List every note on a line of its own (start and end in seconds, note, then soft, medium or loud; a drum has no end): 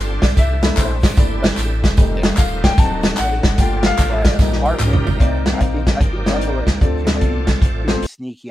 0.00 0.19 G1 loud
0.00 1.95 D3 medium
0.00 1.95 G3 medium
0.00 3.56 C4 medium
0.00 0.34 F4 medium
0.00 2.75 A4 medium
0.22 0.35 B1 medium
0.22 0.27 D5 medium
0.22 kick medium
0.22 snare loud
0.22 closed hi-hat medium
0.22 tambourine soft
0.37 0.71 C2 loud
0.37 1.97 E4 medium
0.37 0.79 E5 medium
0.37 kick medium
0.37 closed hi-hat medium
0.37 tambourine medium
0.62 0.86 A3 medium
0.62 0.86 A#3 medium
0.62 0.86 D4 medium
0.62 0.87 E4 medium
0.62 snare loud
0.62 closed hi-hat medium
0.62 tambourine medium
0.77 1.12 A#1 medium
0.77 1.19 C5 medium
0.77 kick medium
0.77 clap medium
0.77 closed hi-hat medium
0.77 tambourine medium
1.03 kick medium
1.03 snare loud
1.03 closed hi-hat medium
1.03 tambourine medium
1.17 1.52 G1 medium
1.17 1.41 A3 soft
1.17 1.41 A#3 soft
1.17 1.41 D4 soft
1.17 1.41 E4 medium
1.17 1.24 D5 medium
1.17 kick loud
1.17 closed hi-hat medium
1.17 tambourine medium
1.43 snare loud
1.43 closed hi-hat medium
1.43 tambourine medium
1.57 1.85 A1 loud
1.57 clap medium
1.57 closed hi-hat medium
1.57 tambourine medium
1.84 1.96 E1 medium
1.84 kick medium
1.84 snare medium
1.84 closed hi-hat medium
1.84 tambourine medium
1.97 2.32 F1 loud
1.97 2.78 D#3 medium
1.97 2.74 G3 medium
1.97 2.77 G3 medium
1.97 2.74 A3 soft
1.97 2.75 D#4 medium
1.97 2.78 F4 medium
1.97 kick loud
1.97 closed hi-hat medium
1.97 tambourine medium
2.23 snare loud
2.23 closed hi-hat medium
2.23 tambourine soft
2.37 2.72 D#1 medium
2.37 2.65 F5 medium
2.37 kick loud
2.37 clap medium
2.37 closed hi-hat medium
2.37 tambourine medium
2.64 2.79 G5 loud
2.64 kick medium
2.64 snare loud
2.64 closed hi-hat medium
2.64 tambourine medium
2.77 3.12 D1 medium
2.77 4.37 D3 medium
2.77 3.58 F#3 medium
2.77 3.08 F#3 medium
2.77 3.08 C4 soft
2.77 3.58 D#4 medium
2.77 3.09 D#4 medium
2.77 4.37 A4 medium
2.77 3.20 A5 loud
2.77 kick loud
2.77 closed hi-hat medium
2.77 tambourine medium
3.03 snare loud
3.03 closed hi-hat medium
3.03 tambourine medium
3.17 3.41 A1 medium
3.17 3.60 F#5 loud
3.17 clap medium
3.17 closed hi-hat medium
3.17 tambourine medium
3.43 3.56 F#1 loud
3.43 kick medium
3.43 snare loud
3.43 closed hi-hat medium
3.43 tambourine soft
3.58 3.93 G1 loud
3.58 5.18 F3 medium
3.58 5.18 G3 medium
3.58 4.36 A3 soft
3.58 4.36 A#3 soft
3.58 4.38 F4 medium
3.58 4.36 F4 medium
3.58 3.75 G5 medium
3.58 kick loud
3.58 closed hi-hat medium
3.58 tambourine medium
3.76 3.85 G5 medium
3.83 4.27 F5 loud
3.83 snare loud
3.83 closed hi-hat medium
3.83 tambourine medium
3.98 4.33 A1 loud
3.98 kick medium
3.98 clap loud
3.98 closed hi-hat medium
3.98 tambourine medium
4.25 4.31 D5 medium
4.25 kick medium
4.25 snare loud
4.25 closed hi-hat medium
4.25 tambourine medium
4.39 4.74 A#1 loud
4.39 5.19 D#3 medium
4.39 4.70 G3 medium
4.39 4.70 A#3 medium
4.39 4.71 D#4 medium
4.39 5.19 G4 medium
4.39 5.19 A#4 medium
4.39 4.78 D#5 medium
4.39 kick loud
4.39 snare medium
4.39 tambourine medium
4.53 snare medium
4.65 tambourine medium
4.80 5.02 C2 medium
4.80 clap medium
4.80 mid tom medium
4.80 tambourine medium
4.93 floor tom loud
5.06 5.18 G1 medium
5.06 floor tom medium
5.06 tambourine soft
5.20 5.54 C2 loud
5.20 5.82 C3 medium
5.20 6.80 D#3 medium
5.20 6.80 A#3 soft
5.20 5.44 C4 medium
5.20 8.06 C4 soft
5.20 5.44 D#4 medium
5.20 6.80 G4 medium
5.20 5.44 A#4 medium
5.20 8.06 D5 medium
5.20 5.45 D5 medium
5.20 kick medium
5.20 closed hi-hat medium
5.46 snare loud
5.46 closed hi-hat medium
5.52 5.95 C4 medium
5.52 5.96 D#4 medium
5.52 5.96 A#4 medium
5.52 5.96 F5 medium
5.60 5.95 A#1 medium
5.60 kick medium
5.60 closed hi-hat medium
5.87 kick medium
5.87 snare medium
5.87 closed hi-hat medium
6.01 6.42 G1 medium
6.01 kick loud
6.01 closed hi-hat medium
6.26 6.63 C4 medium
6.26 6.63 D#4 medium
6.26 6.64 A#4 medium
6.26 6.31 C#5 medium
6.26 snare medium
6.26 closed hi-hat medium
6.33 6.66 D5 medium
6.41 6.63 A1 medium
6.41 closed hi-hat medium
6.67 6.79 C#2 medium
6.67 kick medium
6.67 snare medium
6.67 closed hi-hat medium
6.81 7.23 D2 loud
6.81 7.44 D3 medium
6.81 8.06 F3 medium
6.81 8.06 A3 soft
6.81 7.05 C4 medium
6.81 7.05 F4 medium
6.81 7.05 A4 medium
6.81 8.06 A4 medium
6.81 7.05 D5 medium
6.81 kick loud
6.81 closed hi-hat medium
7.07 snare loud
7.07 closed hi-hat medium
7.14 7.57 C4 medium
7.14 7.57 F4 medium
7.14 7.57 A4 medium
7.14 7.58 D5 medium
7.21 7.56 C2 medium
7.21 kick medium
7.21 closed hi-hat medium
7.47 kick medium
7.47 snare medium
7.47 closed hi-hat medium
7.62 7.96 A1 medium
7.62 kick loud
7.62 closed hi-hat medium
7.87 8.06 C4 medium
7.87 8.06 F4 medium
7.87 8.06 A4 medium
7.87 8.06 C5 medium
7.87 snare medium
7.87 closed hi-hat medium
8.02 8.06 G1 medium
8.02 closed hi-hat medium